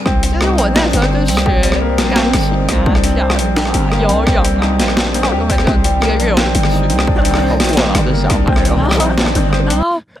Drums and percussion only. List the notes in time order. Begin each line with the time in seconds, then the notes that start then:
0.06 kick, cross-stick
0.23 closed hi-hat
0.41 cross-stick
0.58 closed hi-hat
0.76 cross-stick, snare
0.93 closed hi-hat
1.02 cross-stick
1.28 closed hi-hat
1.37 cross-stick
1.46 kick
1.63 closed hi-hat
1.72 cross-stick
1.98 cross-stick, snare, closed hi-hat
2.16 snare
2.33 cross-stick, closed hi-hat
2.69 kick, cross-stick, closed hi-hat
2.86 kick
2.95 cross-stick
3.04 closed hi-hat
3.30 cross-stick
3.39 closed hi-hat
3.56 snare
3.65 cross-stick
3.74 closed hi-hat
3.92 cross-stick
4.09 closed hi-hat
4.27 kick, cross-stick
4.45 closed hi-hat
4.62 cross-stick
4.79 snare, closed hi-hat
4.88 cross-stick
4.97 snare
5.14 closed hi-hat
5.23 cross-stick
5.50 kick, closed hi-hat
5.58 cross-stick
5.67 kick, cross-stick
5.84 closed hi-hat
6.02 cross-stick
6.20 closed hi-hat
6.37 cross-stick, snare
6.55 closed hi-hat
6.63 cross-stick
6.90 closed hi-hat
6.99 cross-stick
7.07 kick
7.25 closed hi-hat
7.34 cross-stick
7.60 cross-stick, snare, closed hi-hat
7.64 closed hi-hat
7.69 closed hi-hat
7.73 closed hi-hat
7.77 snare
7.95 cross-stick, closed hi-hat
8.30 kick, cross-stick, closed hi-hat
8.48 kick
8.56 cross-stick
8.65 closed hi-hat
8.91 cross-stick
9.00 closed hi-hat
9.18 snare
9.26 cross-stick
9.35 closed hi-hat
9.53 cross-stick
9.70 closed hi-hat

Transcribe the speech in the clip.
就是我那时候就学钢琴啊、跳舞啊、 哦游泳啊，然后我根本就一个月我就不去了。他好过劳的小孩然哦。后，然后